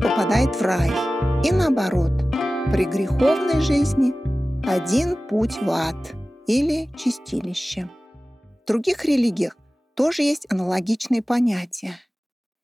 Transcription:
<<
  \new Staff \with { instrumentName = "Hollow-body jazz guitar" } { \time 4/4 \key g \minor \tempo 4 = 104 <bes d' f' a'>4. <bes d' f' a'>2~ <bes d' f' a'>8 | <c' d' f' g'>4. <c' d' f' g'>2~ <c' d' f' g'>8 | <c' d' f' g'>4. <c' d' f' g'>2~ <c' d' f' g'>8 | <c' ees' g' a'>4. <c' ees' g' a'>2~ <c' ees' g' a'>8 |
<c' ees' g' a'>4. <c' ees' g' a'>2~ <c' ees' g' a'>8 | }
  \new Staff \with { instrumentName = "Fingered electric bass" } { \clef bass \time 4/4 \key g \minor r8 c,16 r8 c,16 r8 c,16 r16 g,,16 r8 c,8 r16 | r8 c,16 r8 c,16 r8 c,16 r16 g,,16 r8 c,8 r16 | r8 c,16 r8 c,16 r8 c,16 r16 g,,16 r8 c,8 r16 | r8 c,16 r8 c,16 r8 c,16 r16 g,,16 r8 c,8 r16 |
r8 c,16 r8 c,16 r8 c,16 r16 g,,16 r8 c,8 r16 | }
>>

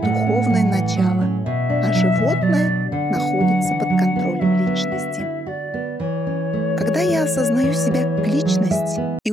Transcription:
<<
  \new Staff \with { instrumentName = "Flute" } { \time 6/8 \key b \dorian \tempo 4. = 40 fis''4 r8 e''4 d''8 | fis''4. e''4 d''8 | cis''2~ cis''8 r8 | }
  \new Staff \with { instrumentName = "Nylon-string guitar" } { \clef bass \time 6/8 \key b \dorian << { r2. | r2. | r2 r8 e''8 | } \\ { a,16 cis'16 fis16 e16 fis16 cis'16 b,16 d'16 fis16 e16 fis16 d'16 | d16 b16 fis16 e16 fis16 b16 fis16 b16 fis'16 e'16 fis'16 b16 | e16 cis'16 a16 gis16 a16 cis'16 e16 b16 gis16 fis16 gis16 b16 | } >> }
>>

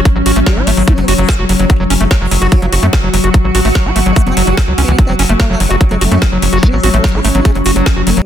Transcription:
<<
  \new Staff \with { instrumentName = "Ambient pad" } { \time 4/4 \key fis \minor \tempo 4 = 146 <fis cis'>1 | fis'1~ | fis'1 | cis'1~ |
cis'1 | }
  \new Staff \with { instrumentName = "Acid bass" } { \clef bass \time 4/4 \key fis \minor fis16 fis16 fis'16 a16 fis16 fis'16 a16 fis16 a16 fis16 fis'16 fis16 fis'16 fis'16 fis16 fis16 | fis16 fis16 cis'16 a16 fis16 fis16 fis16 fis'16 fis16 fis16 fis'16 a16 fis16 fis16 fis16 fis'16 | fis16 fis16 fis'16 a16 fis16 fis'16 a16 fis16 a16 fis16 fis16 fis16 fis16 fis16 cis'16 e16 | fis16 fis16 cis'16 a16 fis16 fis16 fis16 fis'16 fis16 fis16 fis'16 a16 fis16 fis16 fis16 fis'16 |
fis16 fis16 fis'16 a16 fis16 fis'16 a16 fis16 a16 fis16 fis'16 fis16 fis'16 fis'16 fis16 fis16 | }
  \new Staff \with { instrumentName = "Analog synth bass" } { \clef bass \time 4/4 \key fis \minor r16 a,,16 a,,16 a,,16 r16 gis,,16 gis,,16 gis,,16 r16 fis,,16 fis,,16 fis,,16 r16 fis,,16 fis,,16 fis,,16 | r16 fis,,16 fis,,16 fis,,16 r16 fis,,16 fis,,16 fis,,16 r16 fis,,16 fis,,16 fis,16 r16 fis,,16 fis,,16 fis,,16 | r16 a,,16 a,,16 a,,16 r16 gis,,16 gis,,16 gis,,16 r16 fis,,16 fis,,16 fis,,16 r16 cis,16 cis,16 cis,16 | r16 fis,,16 fis,,16 fis,,16 r16 fis,,16 fis,,16 fis,,16 r16 fis,,16 fis,,16 fis,16 r16 fis,,16 fis,,16 fis,,16 |
r16 a,,16 a,,16 a,,16 r16 gis,,16 gis,,16 gis,,16 r16 fis,,16 fis,,16 fis,,16 r16 fis,,16 fis,,16 fis,,16 | }
  \new DrumStaff \with { instrumentName = "Drums" } \drummode { \time 4/4 <hh bd>8 hho16 hh16 <hh bd sn>8 hho16 hh16 <hh bd>16 hh16 hho16 hh16 <hh bd sn>8 hho16 hh16 | <hh bd>8 hho16 hh16 <hh bd sn>8 hho16 hh16 <hh bd>16 hh16 hho16 hh16 <hh bd sn>8 hho16 hh16 | <hh bd>8 hho16 hho16 <hh bd sn>8 hho16 hh16 <hh bd>16 hh16 hho16 hh16 <hh bd sn>8 hho16 hh16 | <hh bd>8 hho16 hh16 <hh bd sn>8 hho16 hh16 <hh bd>16 hh16 hho16 hh16 <hh bd sn>8 hho16 hh16 |
<hh bd>8 hho16 hh16 <hh bd sn>8 hho16 hh16 <hh bd>16 hh16 hho16 hh16 <hh bd sn>8 hho16 hh16 | }
>>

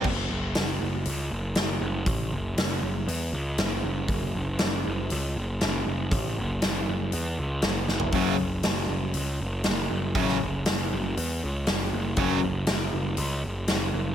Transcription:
<<
  \new Staff \with { instrumentName = "Distorted electric guitar" } { \clef bass \time 4/4 \key fis \minor \tempo 4 = 119 r1 | r1 | r1 | r1 |
<fis, cis fis>8 r2. r8 | <fis, cis fis>8 r2. r8 | <fis, cis fis>8 r2. r8 | }
  \new Staff \with { instrumentName = "Overdriven electric guitar" } { \clef bass \time 4/4 \key fis \minor r1 | r1 | r1 | r1 |
<fis, cis fis>8 r2. r8 | <fis, cis fis>8 r2. r8 | <fis, cis fis>8 r2. r8 | }
  \new Staff \with { instrumentName = "Picked electric bass" } { \clef bass \time 4/4 \key fis \minor fis,,8 fis,,8 fis,,8 fis,,8 cis,8 fis,,8 fis,,8 fis,,8 | a,,8 fis,,8 fis,,8 fis,,8 e,8 cis,8 fis,,8 fis,,8 | fis,,8 fis,,8 fis,,8 fis,,8 cis,8 fis,,8 fis,,8 fis,,8 | a,,8 fis,,8 fis,,8 fis,,8 e,8 cis,8 fis,,8 fis,,8 |
fis,,8 fis,,8 fis,,8 fis,,8 cis,8 fis,,8 fis,,8 fis,,8 | a,,8 fis,,8 fis,,8 fis,,8 e,8 cis,8 fis,,8 fis,,8 | fis,,8 fis,,8 fis,,8 fis,,8 cis,8 fis,,8 fis,,8 fis,,8 | }
  \new DrumStaff \with { instrumentName = "Drums" } \drummode { \time 4/4 <cymc bd>4 <hho sn>4 hho4 <hho sn>4 | <hho bd>4 <hho sn>4 hho4 <hho sn>4 | <hho bd>4 <hho sn>4 hho4 <hho sn>4 | <hho bd>4 <hho sn>4 hho4 <hho sn>8 sn16 tomfh16 |
<hho bd>4 <hho sn>4 hho4 <hho sn>4 | <hho bd>16 sn8. <hho sn>4 hho4 <hho sn>4 | <hho bd>4 <hho sn>4 hho4 <hho sn>4 | }
>>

